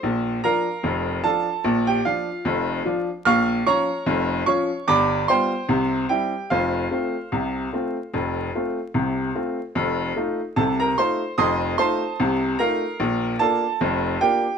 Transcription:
X:1
M:2/4
L:1/16
Q:"Swing 16ths" 1/4=74
K:F
V:1 name="Upright piano"
[cc']2 [Bfb]4 [Aa]2- | [Aa] [Gg] [Ff]2 z4 | [f_d'f']2 [_dbd']4 [dd']2 | [d=bd']2 [cgc']4 [Gg]2 |
[Fcf]8- | [Fcf]4 z4 | z4 [Aa] [Bb] [cc']2 | [_ec'_e']2 [cac']4 [Bfb]2- |
[Bfb]2 [Aa]4 [Gg]2 |]
V:2 name="Upright piano"
[B,,,B,,]2 [F,DF]2 [F,,,F,,]2 [F,DF]2 | [B,,,B,,]2 [F,D]2 [F,,,F,,]2 [F,DF]2 | [B,,,B,,]2 [F,_DF]2 [F,,,F,,]2 [F,DF]2 | [G,,,G,,]2 [G,=B,F]2 [C,,C,]2 [G,CE]2 |
[F,,,F,,]2 [A,CF]2 [C,,C,]2 [A,CF]2 | [F,,,F,,]2 [A,CF]2 [C,,C,]2 [A,CF]2 | [F,,,F,,]2 [A,_EF]2 [C,,C,]2 [A,EF]2 | [F,,,F,,]2 [A,_EF]2 [C,,C,]2 [A,EF]2 |
[B,,,B,,]2 [B,DF]2 [F,,,F,,]2 [B,DF]2 |]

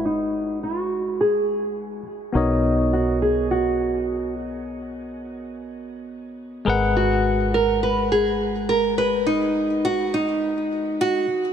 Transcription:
X:1
M:4/4
L:1/8
Q:1/4=104
K:G#m
V:1 name="Tine electric piano"
[G,FGBf]6- [G,FGBf] z | [B,FAcd]8- | [B,FAcd]6- [B,FAcd] [G,GABf]- | [G,GABf]8- |
[G,GABf]6- [G,GABf] z |]
V:2 name="Nylon-string guitar"
D2 F2 G3 z | D2 F G F3 z | z8 | F2 A B G2 A B |
D2 F D3 F2 |]
V:3 name="Fretless electric bass" clef=bass
G,,,8 | B,,,8- | B,,,6- B,,, G,,,- | G,,,8- |
G,,,8 |]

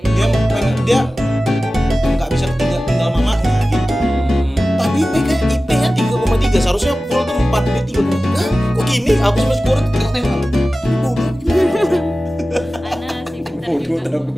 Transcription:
X:1
M:4/4
L:1/8
Q:"Swing" 1/4=213
K:Emix
V:1 name="Steel-string acoustic guitar"
c d e e d c2 z | e2 =g g f e2 z | B c d2 e2 z e | f g f =f4 z |
e2 g f2 e2 z | f2 a2 g f2 z | B2 d c2 B2 z | A c2 ^d4 z |
c2 e2 ^d2 d2 | d c d e4 z | e8- | e8 |]
V:2 name="Steel-string acoustic guitar"
[C,E,A,C=G] z [C,E,A,CG] [A,CG] [C,E,A,CG] z [C,E,A,CG] z | [C,E,A,C=G] z [C,E,A,CG] [A,CG] [C,E,A,CG] z [C,E,A,CG] z | [E,B,DG] z [E,B,DG] [B,DG] [E,B,DG] z [E,B,DG] z | [^D,F,B,^DG] z [D,F,B,DG] [B,DG] [C,G,B,^EG] z [C,G,B,EG] z |
[C,E,A,CF] z [C,E,A,CF] [A,CF] [C,E,A,CF] z [C,E,A,CF] z | [B,,F,A,^DF] z [B,,F,A,DF] [A,DF] [B,,F,A,DF] z [B,,F,A,DF] z | [E,B,DG] z [E,B,DG] [B,DG] [E,B,DG] z [E,B,DG] z | [C,E,A,CF] z [C,E,A,CF] [A,CF] [B,,F,A,^DF] z [B,,F,A,DF] z |
[C,E,A,CG] z [C,E,A,CG] z [^D,F,B,^DG] z [D,F,B,DG] z | [C,G,B,^EG] z [C,G,B,EG] z [B,,=E,A,=EF] z [B,,E,A,EF] z | [E,B,DG]8- | [E,B,DG]8 |]
V:3 name="Upright bass" clef=bass
A,,,4 E,,,4 | A,,,4 E,,,4 | E,,,4 B,,,2 A,,,2 | G,,,4 C,,4 |
F,,4 C,,4 | B,,,4 F,,,4 | E,,4 B,,,4 | F,,4 B,,,4 |
A,,,4 G,,,4 | C,,4 B,,,4 | E,,8- | E,,8 |]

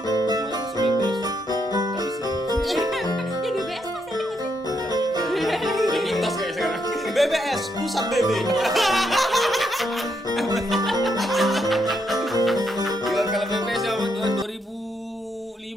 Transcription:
X:1
M:6/8
L:1/16
Q:3/8=85
K:F
V:1 name="Harpsichord"
c2 e2 d2 c2 B2 d2 | G2 =B2 A2 G2 _B2 A G | F8- F2 z2 | [K:Dm] A B c2 B2 A2 G A B2 |
A F G2 F2 A6 | d2 f2 e c d B c d _e2 | d2 c2 B c d6 | [K:Gdor] B2 e2 d B c A B c d2 |
c2 e2 d2 c2 B2 d B | G A =B2 A F G A _B2 A G |]
V:2 name="Harpsichord"
A,,2 A,2 [CF]2 B,,2 G,2 [DG]2 | =B,,2 G,2 [DF]2 C,2 _B,2 [CE]2 | F,,2 C2 A,2 F2 A,2 C2 | [K:Dm] D,,2 A,2 [DF]2 E,,2 A,2 [^CG]2 |
F,,2 D2 A,2 F2 A,2 D2 | G,,2 G,2 [B,D]2 A,,2 ^F,2 [CD]2 | B,,2 D2 B,2 G2 B,2 D2 | [K:Gdor] B,,2 G,2 [G,D]2 B,,2 G,2 [G,C]2 |
A,,2 A,2 [A,C]2 B,,2 G,2 [G,D]2 | =B,,2 G,2 [G,D]2 C,2 G,2 [G,C]2 |]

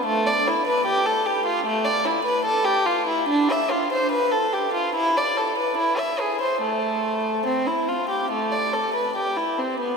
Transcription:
X:1
M:4/4
L:1/16
Q:1/4=72
K:Am
V:1 name="Violin"
A, d E B G A G F A, d E B A G F E | D e F c B A G F E d A B E e ^G c | A,4 C E F G A, d A B G E C B, |]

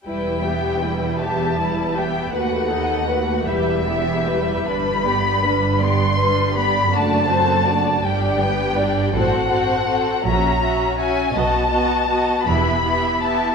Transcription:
X:1
M:6/8
L:1/8
Q:3/8=54
K:Em
V:1 name="Violin section"
g3 a2 g | f3 e3 | b3 c'2 b | a3 g3 |
f3 ^a2 ^g | a3 b2 a |]
V:2 name="Violin section"
[EB] [Ge] [EB] [Ge] [EB] [Ge] | B [A^d] B [EB] [Ge] [EB] | B [Gd] B [Gd] B [Gd] | [Fd] [Ac] [Fd] [Gd] [Bg] [Gd] |
[Ac] [Ac] [Ac] [Fe] [Fe] [Fe] | [F^d] [Fd] [Fd] [Ge] [Ge] [Ge] |]
V:3 name="Viola section"
[G,E] [B,G] [G,E] [B,G] [G,E] [B,G] | [A,F] [B,^D] [A,F] [G,G] [B,E] [G,G] | [G,D] B, [G,D] B, [G,D] B, | [A,D] [CF] [A,D] [G,D] [B,G] [G,D] |
[CF] [CF] [CF] [^CF] [CF] [CF] | [B,F] [B,F] [B,F] [B,E] [B,E] [B,E] |]
V:4 name="Cello section" clef=bass
E,,6 | ^D,,3 E,,3 | G,,6 | F,,3 G,,3 |
A,,3 ^A,,3 | B,,3 E,,3 |]
V:5 name="Double bass section" clef=bass
E,,,6 | ^D,,3 E,,,3 | G,,,6 | F,,,3 G,,,3 |
A,,,3 ^A,,,3 | B,,,3 E,,,3 |]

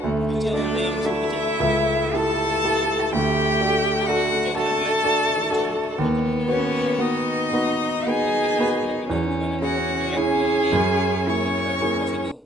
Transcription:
X:1
M:6/8
L:1/8
Q:3/8=39
K:D
V:1 name="Violin"
z d e2 a2 | g2 f a3 | [K:B] z c d2 g2 | z f g2 c'2 |]
V:2 name="Cello"
z D E2 A2 | G2 F A3 | [K:B] z C D2 G2 | z F G2 c2 |]
V:3 name="Grand piano"
D,, [DFA] [DFA] C,, [EGA] [EGA] | D,, [DFA] [DFA] [DFA] [DFA] [DFA] | [K:B] D,, [B,FB] [B,FB] [B,FB] [B,FB] [B,FB] | E,, [CEG] [CEG] F,, [A,EG] [A,EG] |]
V:4 name="Violin"
A,6- | A,6 | [K:B] B,3 D3 | C6 |]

